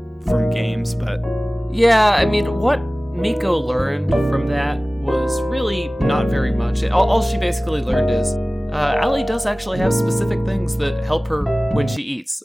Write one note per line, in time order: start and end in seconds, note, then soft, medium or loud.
0.00 0.22 D#2 medium
0.00 2.18 D#3 soft
0.00 0.24 F#3 soft
0.00 2.19 C#4 soft
0.00 1.20 F4 soft
0.00 0.30 F#4 soft
0.00 0.30 A#4 medium
0.00 0.30 C#5 medium
0.00 2.19 F5 soft
0.25 2.15 A#1 medium
0.25 2.18 F#3 soft
0.25 2.19 A#3 soft
0.25 2.20 D#4 soft
0.25 1.26 D#5 medium
0.30 1.24 F#4 medium
0.30 2.16 A#4 medium
1.23 2.16 F4 medium
1.23 2.16 F#4 medium
1.23 1.99 C#5 medium
2.18 3.74 C#2 medium
2.18 4.10 C#3 soft
2.18 4.07 E3 soft
2.18 3.18 G#4 medium
2.22 4.11 B3 soft
2.22 3.19 E4 medium
2.22 4.11 D#5 soft
3.18 4.09 D#4 soft
3.18 4.09 E4 soft
3.18 4.07 B4 medium
3.79 4.07 G2 medium
4.06 5.94 C2 medium
4.06 5.97 C3 soft
4.06 5.98 E3 soft
4.12 6.00 A#3 soft
4.12 6.02 D4 medium
4.12 5.07 G4 medium
4.12 5.97 A#4 medium
4.12 5.08 D5 medium
5.08 5.97 E4 medium
5.08 5.97 G4 medium
5.08 5.81 C5 medium
5.99 7.86 B1 medium
5.99 9.72 C#3 soft
5.99 7.86 G#3 soft
5.99 9.80 A#3 soft
5.99 6.91 C#5 medium
6.03 9.83 D#4 medium
6.03 7.88 F#4 medium
6.03 6.96 A#4 medium
6.96 8.82 G#4 soft
6.96 7.93 A#4 medium
6.96 7.86 F5 medium
7.88 9.77 F#1 medium
7.88 9.76 G#3 soft
7.88 9.81 C#4 soft
7.93 9.79 F#4 medium
7.93 8.90 A#4 medium
7.93 8.78 D#5 medium
8.83 8.86 F5 medium
8.90 9.80 A#4 medium
8.90 9.79 D#5 medium
8.90 9.79 F#5 medium
9.73 11.69 C#3 soft
9.77 11.38 A#1 medium
9.77 11.71 G#3 soft
9.81 11.73 A#3 soft
9.81 11.75 E4 medium
9.81 10.82 A#4 medium
9.86 11.72 C#4 medium
10.83 11.40 C#5 medium
11.41 11.70 A#1 medium
11.46 11.97 G4 medium
11.46 11.97 C#5 soft
11.46 11.97 E5 medium
11.71 11.97 A1 medium
11.71 11.97 C#3 soft
11.71 11.97 G3 soft
11.71 11.97 B3 soft
11.71 11.97 F#5 medium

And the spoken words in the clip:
from games, but Yeah, I mean, what Miko learned from that was really not very much. All, all she basically learned is uh, Allie does actually have specific things that help her when she eats.